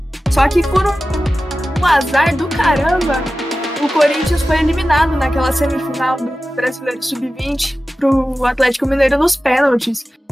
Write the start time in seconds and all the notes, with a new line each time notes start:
0.26 C#2 C#3 G#3 C#4 E4 G#4 D#5, kick, snare, closed hi-hat, riser
0.39 G#4, closed hi-hat
0.51 C#4, closed hi-hat
0.64 C#4, closed hi-hat
0.76 C#5, kick, snare, closed hi-hat
0.89 E4, closed hi-hat
1.01 F#4 D#5, closed hi-hat
1.14 D#4, closed hi-hat
1.26 C#4, kick, snare, closed hi-hat
1.39 C#5, closed hi-hat
1.51 C#4, closed hi-hat
1.64 C#4, closed hi-hat
1.76 C#4 E4, kick, snare, closed hi-hat
1.89 G#4, closed hi-hat
2.01 C#4, closed hi-hat
2.14 C#4, closed hi-hat
2.26 F#2 F#3 A#3 C#4 C#5, kick, snare, closed hi-hat
2.39 F#4, closed hi-hat
2.51 F#5, snare, closed hi-hat
2.64 C#4, closed hi-hat
2.76 A#3, kick, snare, closed hi-hat
2.89 C#5, closed hi-hat
3.01 A#3, snare, closed hi-hat
3.14 A#3, closed hi-hat
3.26 A#3, kick, snare, closed hi-hat
3.39 A#4, snare, closed hi-hat
3.51 A#3, snare, closed hi-hat
3.64 A#3, snare, closed hi-hat
3.76 C#5, kick, snare, closed hi-hat
3.83 snare
3.89 F#4, snare, closed hi-hat
3.95 snare
4.01 F#5, snare, closed hi-hat
4.08 snare
4.14 C#4, snare, closed hi-hat
4.20 snare
4.26 C#2 C#3 C#4 E4 D#5, kick, floor tom, crash